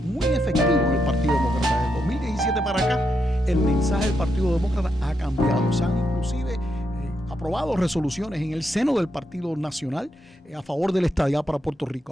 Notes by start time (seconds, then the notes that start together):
Already playing: A#1 F3 G3 A3 C4 D4
0.20 B1 C5, snare
0.53 C2 D#3 F3 A#3, brush sweep, snare
0.58 D4 F4 A#4 D5
1.29 A#5
1.62 A5, snare, hi-hat pedal
2.39 G5
2.77 B1 F#5, brush sweep, snare
2.81 A4 D#5
3.53 D#3 F#3
3.60 A3
3.64 C#4
4.01 B1, snare, hi-hat pedal
5.38 A#1 A#2 F3 G3 C4 D4
5.42 A#5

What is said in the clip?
muy efectivo en el Partido Demócrata. Del 2017 para acá, el mensaje del Partido Demócrata ha cambiado. Se han inclusive eh, aprobado resoluciones en el seno del Partido Nacional eh, a favor de la para Puerto Rico.